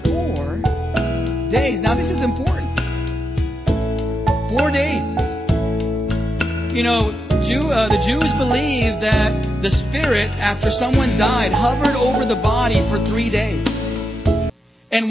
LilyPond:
<<
  \new Staff \with { instrumentName = "Felt piano" } { \time 6/8 \key a \lydian \tempo 4. = 66 <e' b'>4 <a' fis''>8 <gis' e''>4 <a' fis''>8 | <b' gis''>4. r4. | <a' e''>4 <cis'' a''>8 <cis'' gis''>4 <a' fis''>8 | <a' e''>2~ <a' e''>8 r8 |
<fis' dis''>4 <b' gis''>4 <a' fis''>8 <gis' e''>8 | <fis' dis''>2~ <fis' dis''>8 <a' e''>8~ | <a' e''>8 <a' fis''>8 <b' gis''>8 <cis'' a''>8 <a' fis''>8 <gis' e''>8 | cis''2 r8 <gis' e''>8 | }
  \new Staff \with { instrumentName = "Felt piano" } { \time 6/8 \key a \lydian <e b gis'>4. <e gis b>8 r4 | <e gis b>8 r2 r8 | <e a cis'>8 r4. <e a cis'>8 r8 | <e a cis'>4. r4. |
<dis gis cis'>8 r4 <dis gis cis'>8 r4 | <dis gis cis'>4. r4. | <a cis' e'>2. | <a cis' e'>2~ <a cis' e'>8 <a cis' e'>8 | }
  \new Staff \with { instrumentName = "Steel-string acoustic guitar" } { \time 6/8 \key a \lydian <e b e' gis'>4 <e b e' gis'>8 <e b e' gis'>4 <b e' gis'>8 | <e b e' gis'>4 <e b e' gis'>8 <e b e' gis'>4 <b e' gis'>8 | <a, e a cis' e' a'>4 <a cis' e' a'>8 <a, e a cis' e' a'>4 <a cis' e' a'>8 | <a, e a cis' e' a'>4 <a cis' e' a'>8 <a, e a cis' e' a'>4 <a cis' e' a'>8 |
<b, fis b dis' gis'>4 <fis b dis' gis'>8 <b, fis b dis' gis'>4 <b dis' gis'>8 | <b, fis b dis' gis'>4 <fis b dis' gis'>8 <b, fis b dis' gis'>4 <b dis' gis'>8 | <a, e a cis' e' a'>8 <a cis' e' a'>16 <a cis' e' a'>8 <a cis' e' a'>16 <a, e a cis' e' a'>8 <a cis' e' a'>16 <a cis' e' a'>8 <a cis' e' a'>16 | <a, e a cis' e' a'>8 <a cis' e' a'>16 <a cis' e' a'>8 <a cis' e' a'>16 <a, e a cis' e' a'>8 <a cis' e' a'>16 <a cis' e' a'>8 <a cis' e' a'>16 | }
  \new Staff \with { instrumentName = "Fingered electric bass" } { \clef bass \time 6/8 \key a \lydian e,,4 e,,8 b,,4. | e,,4 e,,8 b,,4. | a,,4 a,,8 e,4. | a,,4 a,,8 e,4. |
b,,4 b,,8 fis,,4. | b,,4 b,,8 fis,,4. | a,,4 a,,4. gis,,8 | a,,4 a,,4. e,,8 | }
  \new DrumStaff \with { instrumentName = "Drums" } \drummode { \time 6/8 <hh bd>8 hh8 <hh bd>8 <hh ss>8 hh8 <hh bd>8 | <hh bd>8 hh8 <hh bd ss>8 <hh ss>8 hh8 <hh bd>8 | <hh bd>8 hh8 <hh bd>8 <hh ss>8 hh8 <hh bd>8 | <hh bd>8 hh8 <hh ss>8 <hh ss>8 hh8 <hh bd>8 |
<hh bd>8 hh8 <hh bd>8 <hh ss>8 hh8 <hh bd>8 | <hh bd>8 hh8 <hh bd ss>8 <hh ss>8 hh8 <hh bd>8 | <cymc bd cymr>8 cymr8 cymr8 <cymr sn>8 cymr8 <bd cymr>8 | <bd cymr>8 cymr8 <cymr sn>8 <cymr sn>8 cymr8 <bd cymr>8 | }
>>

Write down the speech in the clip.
four days. Now, this is important. Four days. You know, Jew, uh, the Jews believed that the spirit, after someone died, hovered over the body for three days. And